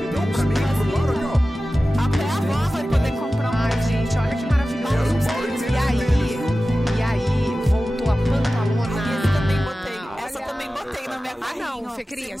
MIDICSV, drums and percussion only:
0, 0, Header, 1, 2, 480
1, 0, Start_track
1, 0, Tempo, 789474
1, 1779, Time_signature, 4, 2, 24, 8
1, 6250, End_track
2, 0, Start_track
2, 0, Title_t, "Drums"
2, 101, Note_on_c, 9, 42, 75
2, 161, Note_off_c, 9, 42, 0
2, 225, Note_on_c, 9, 42, 47
2, 225, Note_on_c, 9, 63, 55
2, 286, Note_off_c, 9, 42, 0
2, 286, Note_off_c, 9, 63, 0
2, 342, Note_on_c, 9, 39, 117
2, 342, Note_on_c, 9, 42, 73
2, 342, Note_on_c, 9, 63, 45
2, 403, Note_off_c, 9, 39, 0
2, 403, Note_off_c, 9, 42, 0
2, 403, Note_off_c, 9, 63, 0
2, 466, Note_on_c, 9, 42, 35
2, 466, Note_on_c, 9, 63, 29
2, 527, Note_off_c, 9, 42, 0
2, 527, Note_off_c, 9, 63, 0
2, 583, Note_on_c, 9, 42, 74
2, 643, Note_off_c, 9, 42, 0
2, 705, Note_on_c, 9, 42, 51
2, 705, Note_on_c, 9, 63, 53
2, 766, Note_off_c, 9, 42, 0
2, 766, Note_off_c, 9, 63, 0
2, 819, Note_on_c, 9, 36, 114
2, 821, Note_on_c, 9, 42, 78
2, 821, Note_on_c, 9, 63, 46
2, 880, Note_off_c, 9, 36, 0
2, 882, Note_off_c, 9, 42, 0
2, 882, Note_off_c, 9, 63, 0
2, 944, Note_on_c, 9, 42, 35
2, 944, Note_on_c, 9, 63, 27
2, 1005, Note_off_c, 9, 42, 0
2, 1005, Note_off_c, 9, 63, 0
2, 1059, Note_on_c, 9, 36, 61
2, 1060, Note_on_c, 9, 42, 78
2, 1120, Note_off_c, 9, 36, 0
2, 1121, Note_off_c, 9, 42, 0
2, 1184, Note_on_c, 9, 42, 50
2, 1184, Note_on_c, 9, 63, 57
2, 1245, Note_off_c, 9, 42, 0
2, 1245, Note_off_c, 9, 63, 0
2, 1301, Note_on_c, 9, 39, 113
2, 1301, Note_on_c, 9, 42, 81
2, 1301, Note_on_c, 9, 63, 47
2, 1362, Note_off_c, 9, 39, 0
2, 1362, Note_off_c, 9, 42, 0
2, 1362, Note_off_c, 9, 63, 0
2, 1424, Note_on_c, 9, 42, 36
2, 1424, Note_on_c, 9, 63, 28
2, 1484, Note_off_c, 9, 42, 0
2, 1484, Note_off_c, 9, 63, 0
2, 1541, Note_on_c, 9, 42, 78
2, 1601, Note_off_c, 9, 42, 0
2, 1663, Note_on_c, 9, 42, 51
2, 1663, Note_on_c, 9, 63, 53
2, 1724, Note_off_c, 9, 42, 0
2, 1724, Note_off_c, 9, 63, 0
2, 1779, Note_on_c, 9, 36, 113
2, 1781, Note_on_c, 9, 42, 74
2, 1781, Note_on_c, 9, 63, 47
2, 1840, Note_off_c, 9, 36, 0
2, 1842, Note_off_c, 9, 42, 0
2, 1842, Note_off_c, 9, 63, 0
2, 1903, Note_on_c, 9, 63, 27
2, 1964, Note_off_c, 9, 63, 0
2, 2022, Note_on_c, 9, 42, 78
2, 2083, Note_off_c, 9, 42, 0
2, 2145, Note_on_c, 9, 42, 52
2, 2145, Note_on_c, 9, 63, 55
2, 2205, Note_off_c, 9, 42, 0
2, 2205, Note_off_c, 9, 63, 0
2, 2262, Note_on_c, 9, 39, 119
2, 2262, Note_on_c, 9, 42, 77
2, 2262, Note_on_c, 9, 63, 47
2, 2323, Note_off_c, 9, 39, 0
2, 2323, Note_off_c, 9, 42, 0
2, 2323, Note_off_c, 9, 63, 0
2, 2385, Note_on_c, 9, 42, 36
2, 2385, Note_on_c, 9, 63, 29
2, 2446, Note_off_c, 9, 42, 0
2, 2446, Note_off_c, 9, 63, 0
2, 2501, Note_on_c, 9, 42, 74
2, 2562, Note_off_c, 9, 42, 0
2, 2624, Note_on_c, 9, 42, 50
2, 2624, Note_on_c, 9, 63, 56
2, 2685, Note_off_c, 9, 42, 0
2, 2685, Note_off_c, 9, 63, 0
2, 2739, Note_on_c, 9, 36, 115
2, 2741, Note_on_c, 9, 42, 79
2, 2741, Note_on_c, 9, 63, 50
2, 2799, Note_off_c, 9, 36, 0
2, 2802, Note_off_c, 9, 42, 0
2, 2802, Note_off_c, 9, 63, 0
2, 2863, Note_on_c, 9, 42, 34
2, 2863, Note_on_c, 9, 63, 28
2, 2924, Note_off_c, 9, 42, 0
2, 2924, Note_off_c, 9, 63, 0
2, 2980, Note_on_c, 9, 42, 78
2, 3041, Note_off_c, 9, 42, 0
2, 3103, Note_on_c, 9, 42, 51
2, 3103, Note_on_c, 9, 63, 57
2, 3164, Note_off_c, 9, 42, 0
2, 3164, Note_off_c, 9, 63, 0
2, 3220, Note_on_c, 9, 39, 117
2, 3220, Note_on_c, 9, 42, 76
2, 3220, Note_on_c, 9, 63, 49
2, 3281, Note_off_c, 9, 39, 0
2, 3281, Note_off_c, 9, 42, 0
2, 3281, Note_off_c, 9, 63, 0
2, 3344, Note_on_c, 9, 42, 37
2, 3344, Note_on_c, 9, 63, 30
2, 3404, Note_off_c, 9, 42, 0
2, 3404, Note_off_c, 9, 63, 0
2, 3460, Note_on_c, 9, 42, 76
2, 3521, Note_off_c, 9, 42, 0
2, 3583, Note_on_c, 9, 42, 52
2, 3583, Note_on_c, 9, 63, 58
2, 3644, Note_off_c, 9, 42, 0
2, 3644, Note_off_c, 9, 63, 0
2, 3699, Note_on_c, 9, 36, 119
2, 3700, Note_on_c, 9, 42, 77
2, 3700, Note_on_c, 9, 63, 47
2, 3760, Note_off_c, 9, 36, 0
2, 3761, Note_off_c, 9, 42, 0
2, 3761, Note_off_c, 9, 63, 0
2, 3824, Note_on_c, 9, 42, 37
2, 3824, Note_on_c, 9, 63, 29
2, 3885, Note_off_c, 9, 42, 0
2, 3885, Note_off_c, 9, 63, 0
2, 3941, Note_on_c, 9, 42, 78
2, 4002, Note_off_c, 9, 42, 0
2, 4064, Note_on_c, 9, 42, 52
2, 4064, Note_on_c, 9, 63, 59
2, 4125, Note_off_c, 9, 42, 0
2, 4125, Note_off_c, 9, 63, 0
2, 4181, Note_on_c, 9, 39, 116
2, 4181, Note_on_c, 9, 42, 84
2, 4181, Note_on_c, 9, 63, 51
2, 4241, Note_off_c, 9, 39, 0
2, 4241, Note_off_c, 9, 42, 0
2, 4241, Note_off_c, 9, 63, 0
2, 4303, Note_on_c, 9, 42, 40
2, 4303, Note_on_c, 9, 63, 30
2, 4364, Note_off_c, 9, 42, 0
2, 4364, Note_off_c, 9, 63, 0
2, 4420, Note_on_c, 9, 42, 78
2, 4481, Note_off_c, 9, 42, 0
2, 4543, Note_on_c, 9, 42, 55
2, 4543, Note_on_c, 9, 63, 56
2, 4604, Note_off_c, 9, 42, 0
2, 4604, Note_off_c, 9, 63, 0
2, 4659, Note_on_c, 9, 36, 115
2, 4659, Note_on_c, 9, 42, 78
2, 4659, Note_on_c, 9, 63, 49
2, 4720, Note_off_c, 9, 36, 0
2, 4720, Note_off_c, 9, 42, 0
2, 4720, Note_off_c, 9, 63, 0
2, 4782, Note_on_c, 9, 42, 38
2, 4782, Note_on_c, 9, 63, 28
2, 4843, Note_off_c, 9, 42, 0
2, 4843, Note_off_c, 9, 63, 0
2, 4899, Note_on_c, 9, 36, 63
2, 4899, Note_on_c, 9, 42, 83
2, 4960, Note_off_c, 9, 36, 0
2, 4960, Note_off_c, 9, 42, 0
2, 5022, Note_on_c, 9, 39, 36
2, 5022, Note_on_c, 9, 42, 54
2, 5022, Note_on_c, 9, 63, 63
2, 5083, Note_off_c, 9, 39, 0
2, 5083, Note_off_c, 9, 42, 0
2, 5083, Note_off_c, 9, 63, 0
2, 5139, Note_on_c, 9, 39, 115
2, 5139, Note_on_c, 9, 42, 81
2, 5139, Note_on_c, 9, 63, 51
2, 5200, Note_off_c, 9, 39, 0
2, 5200, Note_off_c, 9, 42, 0
2, 5200, Note_off_c, 9, 63, 0
2, 5262, Note_on_c, 9, 42, 39
2, 5262, Note_on_c, 9, 63, 31
2, 5323, Note_off_c, 9, 42, 0
2, 5323, Note_off_c, 9, 63, 0
2, 5379, Note_on_c, 9, 42, 85
2, 5440, Note_off_c, 9, 42, 0
2, 5502, Note_on_c, 9, 42, 54
2, 5502, Note_on_c, 9, 63, 57
2, 5563, Note_off_c, 9, 42, 0
2, 5563, Note_off_c, 9, 63, 0
2, 5619, Note_on_c, 9, 38, 100
2, 5619, Note_on_c, 9, 43, 102
2, 5680, Note_off_c, 9, 38, 0
2, 5680, Note_off_c, 9, 43, 0
2, 6250, End_track
0, 0, End_of_file